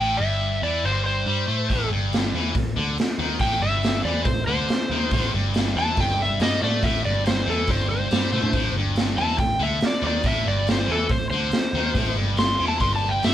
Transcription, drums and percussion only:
1.70 kick, open hi-hat
2.13 snare, open hi-hat
2.55 kick, open hi-hat
2.98 snare, open hi-hat
3.39 kick, open hi-hat
3.83 snare, open hi-hat
4.25 kick, open hi-hat
4.69 snare, open hi-hat
5.11 kick, open hi-hat
5.54 snare, open hi-hat
5.97 kick, open hi-hat
6.40 snare, open hi-hat
6.83 kick, open hi-hat
7.26 snare, open hi-hat
7.67 kick, open hi-hat
8.11 snare, open hi-hat
8.32 high tom
8.42 floor tom
8.53 kick, open hi-hat
8.96 snare, open hi-hat
9.38 kick, open hi-hat
9.81 snare, open hi-hat
10.23 kick, open hi-hat
10.67 snare, open hi-hat
11.09 kick, open hi-hat
11.51 snare, open hi-hat
11.95 kick, open hi-hat
12.37 snare, open hi-hat
12.80 kick, open hi-hat
13.23 snare, open hi-hat

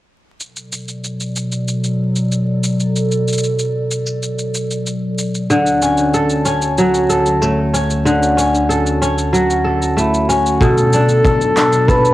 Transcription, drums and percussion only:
0.40 shaker
0.56 shaker
0.72 shaker
0.88 shaker
1.04 shaker
1.20 shaker
1.36 shaker
1.52 shaker
1.68 shaker
1.84 shaker
2.16 shaker
2.32 shaker
2.64 shaker
2.80 shaker
2.96 shaker
3.12 shaker
3.28 shaker
3.33 shaker
3.38 shaker
3.44 shaker
3.59 shaker
3.91 shaker
4.07 shaker
4.23 shaker
4.39 shaker
4.55 shaker
4.71 shaker
4.87 shaker
5.19 shaker
5.35 shaker
5.50 shaker
5.67 shaker
5.82 shaker
5.98 shaker
6.14 shaker
6.30 shaker
6.46 shaker
6.62 shaker
6.78 shaker
6.94 shaker
7.10 shaker
7.26 shaker
7.42 shaker
7.74 shaker
7.90 shaker
8.07 shaker
8.23 shaker
8.39 shaker
8.55 shaker
8.71 shaker
8.87 shaker
9.02 shaker
9.18 shaker
9.34 shaker
9.50 shaker
9.82 shaker
9.98 shaker
10.14 shaker
10.30 shaker
10.46 shaker
10.61 kick, shaker
10.78 shaker
10.93 shaker
11.09 shaker
11.25 kick, shaker
11.41 shaker
11.57 clap, shaker
11.73 shaker
11.88 kick, shaker
12.05 shaker

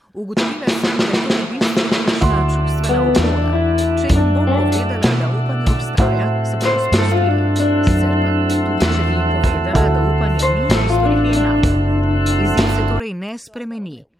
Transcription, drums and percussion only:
0.37 snare
0.67 snare
0.83 snare
0.99 snare
1.13 snare
1.30 snare
1.61 snare
1.77 snare
1.92 snare
2.08 snare
2.22 kick, closed hi-hat
2.84 closed hi-hat
3.15 snare, closed hi-hat
3.78 closed hi-hat
4.09 kick, closed hi-hat
4.72 closed hi-hat
5.03 snare, closed hi-hat
5.66 kick, closed hi-hat
5.97 kick, closed hi-hat
6.61 snare, closed hi-hat
6.93 snare, closed hi-hat
7.56 closed hi-hat
7.87 kick, closed hi-hat
8.50 closed hi-hat
8.80 snare, closed hi-hat
9.44 kick, closed hi-hat
9.75 kick, closed hi-hat
10.39 closed hi-hat
10.70 snare, closed hi-hat
11.33 closed hi-hat
11.63 kick, closed hi-hat
12.26 closed hi-hat
12.57 snare, closed hi-hat

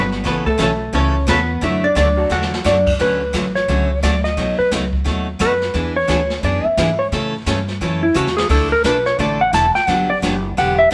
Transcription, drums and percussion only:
0.12 snare
0.25 brush sweep, kick, snare
0.46 kick
0.59 snare, hi-hat pedal
0.93 brush sweep, kick, snare
1.27 kick, snare, hi-hat pedal
1.62 brush sweep, kick, snare
1.96 kick, snare, hi-hat pedal
2.31 snare
2.42 snare
2.54 snare
2.65 snare, hi-hat pedal
2.87 kick, crash
2.99 brush sweep, snare
3.34 kick, snare, hi-hat pedal
3.55 snare
3.68 brush sweep, kick, snare
4.03 kick, snare, hi-hat pedal
4.25 snare
4.37 brush sweep, kick, snare
4.71 kick, snare, hi-hat pedal
4.93 kick
5.06 brush sweep, snare
5.40 kick, snare, hi-hat pedal
5.61 snare
5.74 brush sweep, kick, snare
6.09 kick, snare, hi-hat pedal
6.30 snare
6.43 brush sweep, kick, snare
6.77 kick, snare, hi-hat pedal
7.12 brush sweep, kick, snare
7.46 kick, snare, hi-hat pedal
7.68 snare
7.81 brush sweep, kick, snare
8.15 hi-hat pedal
8.27 snare
8.38 snare
8.50 brush sweep, kick, snare, crash
8.84 kick, snare, hi-hat pedal
9.06 snare
9.19 brush sweep, kick, snare
9.53 kick, snare, hi-hat pedal
9.75 snare
9.88 brush sweep, kick, snare
10.23 kick, snare, hi-hat pedal
10.57 brush sweep, kick, snare

